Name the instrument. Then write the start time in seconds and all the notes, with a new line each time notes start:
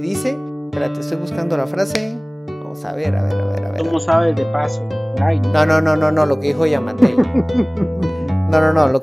nylon-string guitar
Already playing: D3 A3 D4
0.15 F#4
0.73 D3
1.31 A3
1.90 D4
2.48 F#4
3.04 G2
3.30 B4
3.58 A4
3.84 B4
4.11 A2
4.37 C5
4.64 B4
4.90 C5
5.17 G2
5.43 B4
5.69 A4
5.95 B4
6.21 G4
6.47 B3
6.73 A3
6.98 B3
7.23 E2
7.49 B4
7.77 A4
8.02 B4
8.28 F#2
8.53 B4
8.79 A4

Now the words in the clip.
dice, espérate, estoy buscando la frase. Vamos a ver, a ver, a ver, a ver. ¿Cómo sabes de paso? Por ahí, ¿no? no, no, no, no, lo que dijo Yamatei. No, no, no, lo